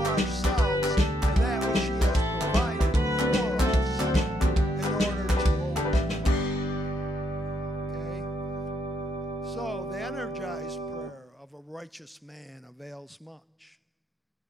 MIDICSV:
0, 0, Header, 1, 6, 480
1, 0, Start_track
1, 0, Key_signature, 1, "major"
1, 0, Tempo, 393959
1, 1666, Time_signature, 4, 2, 24, 8
1, 4550, Tempo, 416089
1, 5510, Tempo, 446429
1, 6470, Tempo, 493827
1, 7430, Tempo, 524476
1, 13882, End_track
2, 0, Start_track
2, 0, Title_t, "Grand piano"
2, 0, Program_c, 0, 0
2, 0, Note_on_c, 0, 43, 64
2, 58, Note_on_c, 0, 62, 71
2, 68, Note_on_c, 0, 67, 72
2, 76, Note_on_c, 0, 71, 81
2, 168, Note_off_c, 0, 62, 0
2, 173, Note_off_c, 0, 67, 0
2, 177, Note_off_c, 0, 71, 0
2, 493, Note_off_c, 0, 43, 0
2, 536, Note_on_c, 0, 62, 89
2, 541, Note_on_c, 0, 67, 80
2, 554, Note_on_c, 0, 74, 97
2, 593, Note_off_c, 0, 62, 0
2, 596, Note_off_c, 0, 67, 0
2, 602, Note_off_c, 0, 74, 0
2, 623, Note_on_c, 0, 67, 61
2, 626, Note_on_c, 0, 62, 68
2, 634, Note_on_c, 0, 74, 77
2, 753, Note_off_c, 0, 67, 0
2, 755, Note_off_c, 0, 62, 0
2, 759, Note_off_c, 0, 74, 0
2, 1001, Note_on_c, 0, 62, 67
2, 1016, Note_on_c, 0, 67, 68
2, 1016, Note_on_c, 0, 71, 75
2, 1065, Note_off_c, 0, 62, 0
2, 1072, Note_off_c, 0, 67, 0
2, 1072, Note_off_c, 0, 71, 0
2, 1091, Note_on_c, 0, 62, 70
2, 1099, Note_on_c, 0, 67, 61
2, 1104, Note_on_c, 0, 74, 80
2, 1226, Note_off_c, 0, 62, 0
2, 1230, Note_off_c, 0, 67, 0
2, 1233, Note_off_c, 0, 74, 0
2, 1490, Note_on_c, 0, 62, 67
2, 1496, Note_on_c, 0, 74, 72
2, 1498, Note_on_c, 0, 67, 63
2, 1602, Note_off_c, 0, 62, 0
2, 1605, Note_off_c, 0, 74, 0
2, 1606, Note_off_c, 0, 67, 0
2, 1654, Note_on_c, 0, 48, 61
2, 1968, Note_on_c, 0, 64, 72
2, 1971, Note_on_c, 0, 67, 69
2, 1979, Note_on_c, 0, 72, 83
2, 2080, Note_off_c, 0, 64, 0
2, 2082, Note_off_c, 0, 67, 0
2, 2086, Note_off_c, 0, 72, 0
2, 2404, Note_off_c, 0, 48, 0
2, 2449, Note_on_c, 0, 64, 76
2, 2454, Note_on_c, 0, 67, 72
2, 2459, Note_on_c, 0, 74, 79
2, 2507, Note_off_c, 0, 64, 0
2, 2510, Note_off_c, 0, 67, 0
2, 2512, Note_off_c, 0, 74, 0
2, 2526, Note_on_c, 0, 64, 69
2, 2538, Note_on_c, 0, 72, 81
2, 2540, Note_on_c, 0, 67, 70
2, 2662, Note_off_c, 0, 64, 0
2, 2668, Note_off_c, 0, 72, 0
2, 2669, Note_off_c, 0, 67, 0
2, 2922, Note_on_c, 0, 64, 64
2, 2934, Note_on_c, 0, 67, 62
2, 2943, Note_on_c, 0, 71, 77
2, 2983, Note_off_c, 0, 64, 0
2, 2989, Note_off_c, 0, 67, 0
2, 2993, Note_off_c, 0, 71, 0
2, 3005, Note_on_c, 0, 64, 69
2, 3012, Note_on_c, 0, 67, 65
2, 3022, Note_on_c, 0, 72, 81
2, 3141, Note_off_c, 0, 64, 0
2, 3144, Note_off_c, 0, 67, 0
2, 3149, Note_off_c, 0, 72, 0
2, 3393, Note_on_c, 0, 64, 74
2, 3398, Note_on_c, 0, 67, 66
2, 3410, Note_on_c, 0, 71, 80
2, 3511, Note_off_c, 0, 64, 0
2, 3514, Note_off_c, 0, 67, 0
2, 3520, Note_off_c, 0, 71, 0
2, 3585, Note_on_c, 0, 50, 68
2, 3886, Note_on_c, 0, 62, 69
2, 3888, Note_on_c, 0, 60, 73
2, 3891, Note_on_c, 0, 66, 67
2, 3892, Note_on_c, 0, 69, 69
2, 3898, Note_on_c, 0, 74, 84
2, 3999, Note_off_c, 0, 60, 0
2, 3999, Note_off_c, 0, 62, 0
2, 4001, Note_off_c, 0, 66, 0
2, 4002, Note_off_c, 0, 69, 0
2, 4004, Note_off_c, 0, 74, 0
2, 4334, Note_off_c, 0, 50, 0
2, 4370, Note_on_c, 0, 60, 77
2, 4370, Note_on_c, 0, 62, 67
2, 4374, Note_on_c, 0, 66, 74
2, 4377, Note_on_c, 0, 72, 83
2, 4378, Note_on_c, 0, 69, 70
2, 4428, Note_off_c, 0, 60, 0
2, 4430, Note_off_c, 0, 62, 0
2, 4432, Note_off_c, 0, 66, 0
2, 4434, Note_off_c, 0, 69, 0
2, 4434, Note_off_c, 0, 72, 0
2, 4446, Note_on_c, 0, 60, 64
2, 4450, Note_on_c, 0, 62, 59
2, 4453, Note_on_c, 0, 66, 65
2, 4453, Note_on_c, 0, 69, 60
2, 4457, Note_on_c, 0, 76, 78
2, 4586, Note_off_c, 0, 60, 0
2, 4588, Note_off_c, 0, 62, 0
2, 4589, Note_off_c, 0, 66, 0
2, 4589, Note_off_c, 0, 69, 0
2, 4591, Note_off_c, 0, 76, 0
2, 4842, Note_on_c, 0, 60, 70
2, 4845, Note_on_c, 0, 62, 62
2, 4847, Note_on_c, 0, 66, 70
2, 4850, Note_on_c, 0, 69, 66
2, 4856, Note_on_c, 0, 74, 78
2, 4903, Note_off_c, 0, 60, 0
2, 4905, Note_off_c, 0, 62, 0
2, 4906, Note_off_c, 0, 66, 0
2, 4907, Note_off_c, 0, 69, 0
2, 4910, Note_off_c, 0, 74, 0
2, 4921, Note_on_c, 0, 60, 69
2, 4930, Note_on_c, 0, 62, 64
2, 4933, Note_on_c, 0, 66, 64
2, 4934, Note_on_c, 0, 69, 59
2, 4937, Note_on_c, 0, 72, 76
2, 5059, Note_off_c, 0, 60, 0
2, 5064, Note_off_c, 0, 62, 0
2, 5065, Note_off_c, 0, 66, 0
2, 5066, Note_off_c, 0, 69, 0
2, 5067, Note_off_c, 0, 72, 0
2, 5320, Note_on_c, 0, 60, 69
2, 5321, Note_on_c, 0, 66, 64
2, 5323, Note_on_c, 0, 62, 62
2, 5326, Note_on_c, 0, 69, 58
2, 5330, Note_on_c, 0, 74, 75
2, 5439, Note_off_c, 0, 60, 0
2, 5440, Note_off_c, 0, 66, 0
2, 5441, Note_off_c, 0, 62, 0
2, 5442, Note_off_c, 0, 69, 0
2, 5444, Note_off_c, 0, 74, 0
2, 5495, Note_on_c, 0, 43, 68
2, 5793, Note_on_c, 0, 62, 73
2, 5808, Note_on_c, 0, 67, 69
2, 5815, Note_on_c, 0, 71, 83
2, 5910, Note_off_c, 0, 62, 0
2, 5917, Note_off_c, 0, 67, 0
2, 5921, Note_off_c, 0, 71, 0
2, 6249, Note_off_c, 0, 43, 0
2, 6279, Note_on_c, 0, 62, 69
2, 6287, Note_on_c, 0, 67, 67
2, 6295, Note_on_c, 0, 71, 81
2, 6344, Note_off_c, 0, 62, 0
2, 6348, Note_off_c, 0, 67, 0
2, 6352, Note_off_c, 0, 71, 0
2, 6365, Note_on_c, 0, 62, 87
2, 6371, Note_on_c, 0, 67, 73
2, 6373, Note_on_c, 0, 71, 96
2, 6505, Note_off_c, 0, 62, 0
2, 6508, Note_off_c, 0, 67, 0
2, 6509, Note_off_c, 0, 71, 0
2, 6757, Note_on_c, 0, 62, 86
2, 6762, Note_on_c, 0, 67, 78
2, 6767, Note_on_c, 0, 69, 86
2, 6817, Note_off_c, 0, 62, 0
2, 6820, Note_off_c, 0, 67, 0
2, 6822, Note_off_c, 0, 69, 0
2, 6837, Note_on_c, 0, 62, 81
2, 6844, Note_on_c, 0, 67, 70
2, 6850, Note_on_c, 0, 71, 92
2, 6917, Note_off_c, 0, 71, 0
2, 6927, Note_on_c, 0, 76, 67
2, 6932, Note_on_c, 0, 71, 55
2, 6974, Note_off_c, 0, 62, 0
2, 6977, Note_off_c, 0, 67, 0
2, 7225, Note_on_c, 0, 59, 74
2, 7236, Note_off_c, 0, 76, 0
2, 7237, Note_on_c, 0, 62, 67
2, 7239, Note_off_c, 0, 71, 0
2, 7243, Note_on_c, 0, 43, 74
2, 7252, Note_on_c, 0, 67, 71
2, 7265, Note_on_c, 0, 74, 86
2, 11639, Note_off_c, 0, 59, 0
2, 11651, Note_off_c, 0, 62, 0
2, 11657, Note_off_c, 0, 43, 0
2, 11666, Note_off_c, 0, 67, 0
2, 11678, Note_off_c, 0, 74, 0
2, 13882, End_track
3, 0, Start_track
3, 0, Title_t, "Horn section"
3, 0, Program_c, 1, 61
3, 0, Note_on_c, 1, 59, 68
3, 0, Note_on_c, 1, 62, 68
3, 0, Note_on_c, 1, 67, 92
3, 499, Note_off_c, 1, 67, 0
3, 656, Note_off_c, 1, 59, 0
3, 657, Note_off_c, 1, 62, 0
3, 710, Note_on_c, 1, 62, 80
3, 710, Note_on_c, 1, 67, 89
3, 715, Note_on_c, 1, 71, 116
3, 1157, Note_off_c, 1, 71, 0
3, 1177, Note_off_c, 1, 62, 0
3, 1191, Note_on_c, 1, 62, 77
3, 1193, Note_on_c, 1, 69, 101
3, 1618, Note_off_c, 1, 67, 0
3, 1634, Note_off_c, 1, 62, 0
3, 1653, Note_on_c, 1, 67, 100
3, 1654, Note_on_c, 1, 60, 72
3, 1656, Note_on_c, 1, 64, 70
3, 1669, Note_off_c, 1, 69, 0
3, 2452, Note_off_c, 1, 67, 0
3, 2464, Note_on_c, 1, 71, 94
3, 2569, Note_off_c, 1, 60, 0
3, 2570, Note_off_c, 1, 64, 0
3, 2612, Note_on_c, 1, 69, 108
3, 2615, Note_on_c, 1, 60, 75
3, 2623, Note_on_c, 1, 64, 79
3, 2626, Note_off_c, 1, 71, 0
3, 3079, Note_off_c, 1, 64, 0
3, 3081, Note_off_c, 1, 60, 0
3, 3094, Note_on_c, 1, 64, 66
3, 3095, Note_on_c, 1, 60, 67
3, 3097, Note_off_c, 1, 69, 0
3, 3100, Note_on_c, 1, 67, 94
3, 3498, Note_off_c, 1, 67, 0
3, 3543, Note_off_c, 1, 64, 0
3, 3544, Note_off_c, 1, 60, 0
3, 3586, Note_on_c, 1, 71, 109
3, 3588, Note_on_c, 1, 66, 73
3, 4335, Note_off_c, 1, 71, 0
3, 4374, Note_off_c, 1, 66, 0
3, 4380, Note_on_c, 1, 69, 90
3, 4382, Note_on_c, 1, 60, 67
3, 4388, Note_on_c, 1, 66, 73
3, 4978, Note_off_c, 1, 69, 0
3, 5023, Note_on_c, 1, 69, 89
3, 5294, Note_off_c, 1, 60, 0
3, 5297, Note_off_c, 1, 66, 0
3, 5318, Note_off_c, 1, 69, 0
3, 5348, Note_on_c, 1, 67, 85
3, 5356, Note_on_c, 1, 59, 59
3, 5356, Note_on_c, 1, 62, 63
3, 5803, Note_off_c, 1, 67, 0
3, 5809, Note_off_c, 1, 62, 0
3, 5810, Note_off_c, 1, 59, 0
3, 5816, Note_on_c, 1, 67, 78
3, 5822, Note_on_c, 1, 62, 58
3, 5823, Note_on_c, 1, 59, 64
3, 6734, Note_off_c, 1, 67, 0
3, 6737, Note_off_c, 1, 59, 0
3, 6737, Note_off_c, 1, 62, 0
3, 13882, End_track
4, 0, Start_track
4, 0, Title_t, "Tonewheel organ"
4, 0, Program_c, 2, 16
4, 0, Note_on_c, 2, 59, 63
4, 0, Note_on_c, 2, 62, 53
4, 0, Note_on_c, 2, 67, 71
4, 1616, Note_off_c, 2, 59, 0
4, 1619, Note_off_c, 2, 62, 0
4, 1620, Note_off_c, 2, 67, 0
4, 1645, Note_on_c, 2, 60, 66
4, 1655, Note_on_c, 2, 64, 57
4, 1655, Note_on_c, 2, 67, 73
4, 3532, Note_off_c, 2, 60, 0
4, 3538, Note_off_c, 2, 64, 0
4, 3538, Note_off_c, 2, 67, 0
4, 3567, Note_on_c, 2, 60, 55
4, 3571, Note_on_c, 2, 69, 69
4, 3572, Note_on_c, 2, 54, 65
4, 3573, Note_on_c, 2, 62, 62
4, 3582, Note_on_c, 2, 57, 55
4, 5465, Note_off_c, 2, 60, 0
4, 5466, Note_off_c, 2, 69, 0
4, 5467, Note_off_c, 2, 54, 0
4, 5468, Note_off_c, 2, 62, 0
4, 5472, Note_off_c, 2, 57, 0
4, 5485, Note_on_c, 2, 59, 63
4, 5488, Note_on_c, 2, 62, 57
4, 5492, Note_on_c, 2, 67, 69
4, 7213, Note_off_c, 2, 59, 0
4, 7215, Note_off_c, 2, 62, 0
4, 7216, Note_off_c, 2, 67, 0
4, 7243, Note_on_c, 2, 74, 85
4, 7247, Note_on_c, 2, 67, 72
4, 7250, Note_on_c, 2, 62, 76
4, 7253, Note_on_c, 2, 59, 78
4, 11657, Note_off_c, 2, 74, 0
4, 11661, Note_off_c, 2, 67, 0
4, 11663, Note_off_c, 2, 62, 0
4, 11666, Note_off_c, 2, 59, 0
4, 13882, End_track
5, 0, Start_track
5, 0, Title_t, "Fingered electric bass"
5, 0, Program_c, 3, 33
5, 0, Note_on_c, 3, 31, 97
5, 155, Note_off_c, 3, 31, 0
5, 226, Note_on_c, 3, 35, 85
5, 634, Note_off_c, 3, 35, 0
5, 703, Note_on_c, 3, 31, 90
5, 1112, Note_off_c, 3, 31, 0
5, 1184, Note_on_c, 3, 38, 99
5, 1452, Note_off_c, 3, 38, 0
5, 1489, Note_on_c, 3, 37, 87
5, 1634, Note_off_c, 3, 37, 0
5, 1657, Note_on_c, 3, 36, 104
5, 2068, Note_off_c, 3, 36, 0
5, 2131, Note_on_c, 3, 35, 96
5, 2544, Note_off_c, 3, 35, 0
5, 2619, Note_on_c, 3, 33, 101
5, 2888, Note_off_c, 3, 33, 0
5, 2934, Note_on_c, 3, 31, 94
5, 3076, Note_off_c, 3, 31, 0
5, 3094, Note_on_c, 3, 40, 94
5, 3365, Note_off_c, 3, 40, 0
5, 3416, Note_on_c, 3, 39, 92
5, 3556, Note_off_c, 3, 39, 0
5, 3579, Note_on_c, 3, 38, 113
5, 4055, Note_on_c, 3, 35, 93
5, 4074, Note_off_c, 3, 38, 0
5, 4473, Note_off_c, 3, 35, 0
5, 4553, Note_on_c, 3, 36, 95
5, 4814, Note_off_c, 3, 36, 0
5, 4846, Note_on_c, 3, 38, 94
5, 5019, Note_on_c, 3, 33, 88
5, 5036, Note_off_c, 3, 38, 0
5, 5290, Note_off_c, 3, 33, 0
5, 5335, Note_on_c, 3, 32, 85
5, 5481, Note_off_c, 3, 32, 0
5, 5507, Note_on_c, 3, 31, 104
5, 5907, Note_off_c, 3, 31, 0
5, 5972, Note_on_c, 3, 35, 84
5, 6392, Note_off_c, 3, 35, 0
5, 6465, Note_on_c, 3, 38, 89
5, 6760, Note_on_c, 3, 31, 84
5, 6775, Note_off_c, 3, 38, 0
5, 6904, Note_off_c, 3, 31, 0
5, 6925, Note_on_c, 3, 33, 86
5, 7202, Note_off_c, 3, 33, 0
5, 7247, Note_on_c, 3, 31, 97
5, 11661, Note_off_c, 3, 31, 0
5, 13882, End_track
6, 0, Start_track
6, 0, Title_t, "Drums"
6, 63, Note_on_c, 9, 51, 67
6, 65, Note_on_c, 9, 39, 92
6, 185, Note_off_c, 9, 51, 0
6, 187, Note_off_c, 9, 39, 0
6, 211, Note_on_c, 9, 38, 118
6, 219, Note_on_c, 9, 51, 80
6, 332, Note_off_c, 9, 38, 0
6, 341, Note_off_c, 9, 51, 0
6, 530, Note_on_c, 9, 38, 37
6, 536, Note_on_c, 9, 36, 93
6, 539, Note_on_c, 9, 51, 66
6, 542, Note_on_c, 9, 39, 113
6, 652, Note_off_c, 9, 38, 0
6, 658, Note_off_c, 9, 36, 0
6, 660, Note_off_c, 9, 51, 0
6, 664, Note_off_c, 9, 39, 0
6, 704, Note_on_c, 9, 36, 113
6, 711, Note_on_c, 9, 51, 95
6, 826, Note_off_c, 9, 36, 0
6, 833, Note_off_c, 9, 51, 0
6, 1015, Note_on_c, 9, 39, 92
6, 1018, Note_on_c, 9, 51, 65
6, 1137, Note_off_c, 9, 39, 0
6, 1140, Note_off_c, 9, 51, 0
6, 1184, Note_on_c, 9, 36, 102
6, 1189, Note_on_c, 9, 51, 76
6, 1190, Note_on_c, 9, 38, 127
6, 1305, Note_off_c, 9, 36, 0
6, 1311, Note_off_c, 9, 51, 0
6, 1312, Note_off_c, 9, 38, 0
6, 1494, Note_on_c, 9, 51, 56
6, 1495, Note_on_c, 9, 39, 100
6, 1496, Note_on_c, 9, 36, 104
6, 1615, Note_off_c, 9, 51, 0
6, 1617, Note_off_c, 9, 39, 0
6, 1618, Note_off_c, 9, 36, 0
6, 1657, Note_on_c, 9, 51, 74
6, 1659, Note_on_c, 9, 36, 122
6, 1779, Note_off_c, 9, 51, 0
6, 1780, Note_off_c, 9, 36, 0
6, 1972, Note_on_c, 9, 39, 91
6, 1986, Note_on_c, 9, 51, 63
6, 2094, Note_off_c, 9, 39, 0
6, 2108, Note_off_c, 9, 51, 0
6, 2129, Note_on_c, 9, 38, 114
6, 2137, Note_on_c, 9, 51, 74
6, 2251, Note_off_c, 9, 38, 0
6, 2259, Note_off_c, 9, 51, 0
6, 2447, Note_on_c, 9, 38, 37
6, 2451, Note_on_c, 9, 36, 93
6, 2456, Note_on_c, 9, 51, 58
6, 2462, Note_on_c, 9, 39, 102
6, 2569, Note_off_c, 9, 38, 0
6, 2573, Note_off_c, 9, 36, 0
6, 2578, Note_off_c, 9, 51, 0
6, 2584, Note_off_c, 9, 39, 0
6, 2616, Note_on_c, 9, 51, 100
6, 2619, Note_on_c, 9, 36, 106
6, 2738, Note_off_c, 9, 51, 0
6, 2741, Note_off_c, 9, 36, 0
6, 2930, Note_on_c, 9, 51, 65
6, 2941, Note_on_c, 9, 39, 94
6, 3052, Note_off_c, 9, 51, 0
6, 3062, Note_off_c, 9, 39, 0
6, 3097, Note_on_c, 9, 51, 74
6, 3098, Note_on_c, 9, 38, 119
6, 3099, Note_on_c, 9, 36, 97
6, 3219, Note_off_c, 9, 51, 0
6, 3220, Note_off_c, 9, 38, 0
6, 3221, Note_off_c, 9, 36, 0
6, 3418, Note_on_c, 9, 36, 97
6, 3421, Note_on_c, 9, 51, 60
6, 3432, Note_on_c, 9, 39, 87
6, 3539, Note_off_c, 9, 36, 0
6, 3543, Note_off_c, 9, 51, 0
6, 3554, Note_off_c, 9, 39, 0
6, 3581, Note_on_c, 9, 36, 111
6, 3590, Note_on_c, 9, 51, 79
6, 3703, Note_off_c, 9, 36, 0
6, 3712, Note_off_c, 9, 51, 0
6, 3890, Note_on_c, 9, 39, 99
6, 3903, Note_on_c, 9, 51, 60
6, 4011, Note_off_c, 9, 39, 0
6, 4025, Note_off_c, 9, 51, 0
6, 4054, Note_on_c, 9, 38, 114
6, 4063, Note_on_c, 9, 51, 83
6, 4176, Note_off_c, 9, 38, 0
6, 4185, Note_off_c, 9, 51, 0
6, 4379, Note_on_c, 9, 36, 87
6, 4383, Note_on_c, 9, 39, 105
6, 4384, Note_on_c, 9, 38, 35
6, 4393, Note_on_c, 9, 51, 69
6, 4478, Note_off_c, 9, 38, 0
6, 4478, Note_on_c, 9, 38, 40
6, 4501, Note_off_c, 9, 36, 0
6, 4505, Note_off_c, 9, 39, 0
6, 4514, Note_off_c, 9, 51, 0
6, 4550, Note_on_c, 9, 51, 90
6, 4551, Note_on_c, 9, 36, 120
6, 4597, Note_off_c, 9, 38, 0
6, 4666, Note_off_c, 9, 36, 0
6, 4666, Note_off_c, 9, 51, 0
6, 4854, Note_on_c, 9, 39, 101
6, 4860, Note_on_c, 9, 51, 67
6, 4970, Note_off_c, 9, 39, 0
6, 4976, Note_off_c, 9, 51, 0
6, 5021, Note_on_c, 9, 36, 92
6, 5029, Note_on_c, 9, 51, 74
6, 5030, Note_on_c, 9, 38, 124
6, 5137, Note_off_c, 9, 36, 0
6, 5144, Note_off_c, 9, 51, 0
6, 5146, Note_off_c, 9, 38, 0
6, 5338, Note_on_c, 9, 39, 99
6, 5339, Note_on_c, 9, 36, 102
6, 5344, Note_on_c, 9, 51, 56
6, 5453, Note_off_c, 9, 39, 0
6, 5455, Note_off_c, 9, 36, 0
6, 5459, Note_off_c, 9, 51, 0
6, 5506, Note_on_c, 9, 36, 119
6, 5510, Note_on_c, 9, 51, 75
6, 5614, Note_off_c, 9, 36, 0
6, 5617, Note_off_c, 9, 51, 0
6, 5795, Note_on_c, 9, 39, 98
6, 5824, Note_on_c, 9, 51, 60
6, 5902, Note_off_c, 9, 39, 0
6, 5931, Note_off_c, 9, 51, 0
6, 5974, Note_on_c, 9, 38, 113
6, 5981, Note_on_c, 9, 51, 87
6, 6081, Note_off_c, 9, 38, 0
6, 6089, Note_off_c, 9, 51, 0
6, 6293, Note_on_c, 9, 38, 37
6, 6293, Note_on_c, 9, 39, 107
6, 6294, Note_on_c, 9, 36, 92
6, 6300, Note_on_c, 9, 51, 63
6, 6390, Note_off_c, 9, 38, 0
6, 6390, Note_on_c, 9, 38, 42
6, 6401, Note_off_c, 9, 36, 0
6, 6401, Note_off_c, 9, 39, 0
6, 6408, Note_off_c, 9, 51, 0
6, 6464, Note_on_c, 9, 36, 110
6, 6465, Note_on_c, 9, 51, 102
6, 6495, Note_off_c, 9, 38, 0
6, 6562, Note_off_c, 9, 36, 0
6, 6562, Note_off_c, 9, 51, 0
6, 6768, Note_on_c, 9, 39, 94
6, 6768, Note_on_c, 9, 51, 69
6, 6865, Note_off_c, 9, 39, 0
6, 6865, Note_off_c, 9, 51, 0
6, 6928, Note_on_c, 9, 36, 101
6, 6932, Note_on_c, 9, 38, 60
6, 7026, Note_off_c, 9, 36, 0
6, 7029, Note_off_c, 9, 38, 0
6, 7085, Note_on_c, 9, 38, 68
6, 7182, Note_off_c, 9, 38, 0
6, 7246, Note_on_c, 9, 49, 88
6, 7247, Note_on_c, 9, 39, 85
6, 7249, Note_on_c, 9, 36, 114
6, 7344, Note_off_c, 9, 39, 0
6, 7344, Note_off_c, 9, 49, 0
6, 7346, Note_off_c, 9, 36, 0
6, 13882, End_track
0, 0, End_of_file